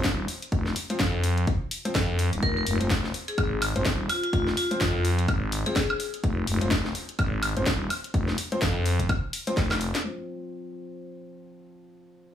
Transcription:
0.04 0.27 D#1 medium
0.04 kick loud
0.04 snare loud
0.04 closed hi-hat soft
0.28 open hi-hat medium
0.42 closed hi-hat medium
0.52 0.74 F1 loud
0.52 kick loud
0.52 closed hi-hat soft
0.66 snare soft
0.76 open hi-hat loud
0.90 0.98 F3 medium
0.90 0.98 C4 medium
0.90 0.98 C5 medium
0.90 closed hi-hat medium
1.00 1.46 F2 loud
1.00 kick loud
1.00 snare loud
1.00 closed hi-hat soft
1.24 open hi-hat loud
1.38 closed hi-hat medium
1.47 kick loud
1.47 closed hi-hat medium
1.71 open hi-hat loud
1.85 1.93 F3 medium
1.85 1.93 C4 medium
1.85 1.93 C5 medium
1.85 closed hi-hat medium
1.95 2.31 F2 medium
1.95 kick loud
1.95 snare loud
1.95 closed hi-hat soft
2.19 open hi-hat medium
2.33 2.41 D#1 loud
2.33 closed hi-hat medium
2.43 2.65 F1 medium
2.43 2.52 A#4 medium
2.43 kick loud
2.43 closed hi-hat soft
2.57 2.63 A#4 medium
2.67 2.78 F1 loud
2.67 open hi-hat loud
2.80 3.13 F1 medium
2.80 2.88 F3 medium
2.80 2.88 C4 medium
2.80 2.88 C5 medium
2.80 closed hi-hat medium
2.90 kick loud
2.90 snare loud
2.90 closed hi-hat soft
3.04 snare soft
3.14 open hi-hat medium
3.28 3.34 G#4 medium
3.28 closed hi-hat medium
3.38 3.73 G#1 loud
3.38 3.47 G#4 medium
3.38 kick loud
3.38 closed hi-hat soft
3.38 high woodblock medium
3.62 open hi-hat loud
3.62 high woodblock medium
3.76 3.84 G#1 medium
3.76 3.83 F3 medium
3.76 3.83 C4 medium
3.76 3.83 C5 medium
3.76 closed hi-hat medium
3.85 4.08 D#1 medium
3.85 kick loud
3.85 snare loud
3.85 closed hi-hat soft
4.09 4.21 F4 medium
4.09 open hi-hat medium
4.09 high woodblock medium
4.24 4.30 F4 medium
4.24 closed hi-hat medium
4.33 4.55 F1 medium
4.33 4.42 F4 medium
4.33 kick loud
4.33 closed hi-hat medium
4.47 snare soft
4.57 5.05 F4 medium
4.57 open hi-hat loud
4.71 4.79 F3 medium
4.71 4.79 C4 medium
4.71 4.79 C5 medium
4.71 closed hi-hat medium
4.81 5.27 F2 loud
4.81 kick loud
4.81 snare loud
4.81 closed hi-hat soft
5.05 open hi-hat medium
5.19 closed hi-hat medium
5.28 5.64 G#1 loud
5.28 kick loud
5.28 closed hi-hat soft
5.28 high woodblock medium
5.52 open hi-hat loud
5.66 5.74 F3 medium
5.66 5.74 C4 medium
5.66 6.00 G#4 medium
5.66 5.74 C5 medium
5.66 closed hi-hat medium
5.76 kick loud
5.76 snare loud
5.76 closed hi-hat medium
5.90 high woodblock medium
6.00 open hi-hat medium
6.14 closed hi-hat medium
6.24 6.46 F1 loud
6.24 kick loud
6.24 closed hi-hat medium
6.47 6.59 F1 loud
6.47 open hi-hat loud
6.61 6.93 F1 loud
6.61 6.69 F3 medium
6.61 6.69 C4 medium
6.61 6.69 C5 medium
6.61 closed hi-hat medium
6.71 kick loud
6.71 snare loud
6.71 closed hi-hat soft
6.85 snare soft
6.95 open hi-hat medium
7.09 closed hi-hat medium
7.19 7.54 G#1 loud
7.19 kick loud
7.19 closed hi-hat medium
7.19 high woodblock medium
7.43 open hi-hat loud
7.43 high woodblock medium
7.57 7.65 G#1 medium
7.57 7.64 F3 medium
7.57 7.64 C4 medium
7.57 7.64 C5 medium
7.57 closed hi-hat medium
7.66 7.89 D#1 medium
7.66 kick loud
7.66 snare loud
7.66 closed hi-hat medium
7.90 open hi-hat medium
7.90 high woodblock medium
8.04 closed hi-hat medium
8.14 8.36 F1 loud
8.14 kick loud
8.14 closed hi-hat medium
8.28 snare soft
8.38 open hi-hat loud
8.52 8.60 F3 medium
8.52 8.60 C4 medium
8.52 8.60 C5 medium
8.52 closed hi-hat medium
8.62 9.08 F2 medium
8.62 kick loud
8.62 snare loud
8.62 closed hi-hat medium
8.86 open hi-hat medium
8.99 kick medium
8.99 closed hi-hat medium
9.09 kick loud
9.09 closed hi-hat medium
9.09 high woodblock medium
9.33 open hi-hat loud
9.47 9.55 F3 medium
9.47 9.55 C4 medium
9.47 9.55 C5 medium
9.47 closed hi-hat medium
9.57 9.93 F1 medium
9.57 kick loud
9.57 snare medium
9.57 closed hi-hat medium
9.71 snare medium
9.71 high woodblock medium
9.81 open hi-hat medium
9.95 snare medium
9.95 closed hi-hat medium
10.05 12.34 F3 medium
10.05 12.34 C4 medium
10.05 12.34 C5 medium
10.05 crash medium

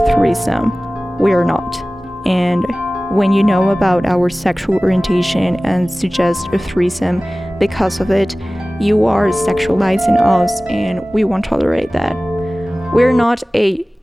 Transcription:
0.00 0.11 F1 medium
0.00 0.11 F2 medium
0.00 0.10 C3 medium
0.00 0.11 G3 medium
0.00 0.71 C4 medium
0.00 0.90 C5 medium
0.00 0.10 E5 medium
0.00 3.57 F5 loud
0.06 3.60 A#1 medium
0.06 3.61 A#2 medium
0.06 3.61 A#4 medium
0.06 3.60 D5 medium
0.28 3.59 A#3 medium
0.50 3.37 F3 medium
0.72 1.57 C4 medium
0.95 1.36 G#4 medium
1.18 2.72 F4 medium
1.37 1.79 G#4 medium
1.58 2.02 C4 medium
1.80 2.23 G#4 medium
2.03 2.47 C4 medium
2.24 2.93 G#4 medium
2.49 3.17 C4 medium
2.73 3.61 F4 medium
2.73 6.63 G5 loud
2.94 3.60 G#4 medium
3.19 3.51 C4 medium
3.38 3.61 F3 medium
3.43 4.86 C2 medium
3.48 4.91 E3 medium
3.53 4.96 C4 soft
3.58 5.01 G4 medium
3.58 6.51 D5 medium
4.71 5.05 E5 medium
4.88 6.43 C2 medium
4.92 6.45 E3 medium
4.97 6.48 C4 medium
5.02 6.47 G4 medium
5.02 7.20 E5 medium
6.13 6.51 C5 medium
6.35 7.02 E2 medium
6.35 7.06 G3 soft
6.44 7.11 B3 medium
6.44 7.16 G4 medium
6.52 7.85 D5 medium
7.03 7.67 E2 medium
7.03 7.71 G3 medium
7.12 7.76 B3 medium
7.17 7.80 G4 medium
7.21 9.33 E5 loud
7.68 8.39 E2 medium
7.72 8.45 G3 medium
7.77 8.50 B3 medium
7.77 8.54 G4 medium
7.86 9.26 D5 medium
8.40 9.22 E2 medium
8.46 9.25 G3 medium
8.51 9.27 B3 medium
8.55 9.30 G4 medium
8.60 9.32 G5 loud
9.10 12.03 D2 medium
9.15 13.05 F3 medium
9.15 11.96 C4 medium
9.24 12.02 A4 medium
9.24 10.16 D5 medium
9.81 10.09 E5 medium
9.97 10.26 F5 loud
10.17 10.44 D5 medium
10.33 10.65 E5 medium
10.66 13.23 E5 loud
11.72 12.05 D5 medium
11.90 12.65 F2 medium
11.90 12.69 E3 soft
11.97 12.74 C4 soft
12.03 12.79 A4 soft
12.03 13.23 D5 medium
12.66 13.23 F2 medium
12.71 13.23 E3 soft
12.75 13.23 C4 soft
12.80 13.23 A4 soft
12.80 13.23 C5 medium

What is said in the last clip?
threesome. We're not. And when you know about our sexual orientation and suggest a threesome because of it, you are sexualizing us and we won't tolerate that. We're not a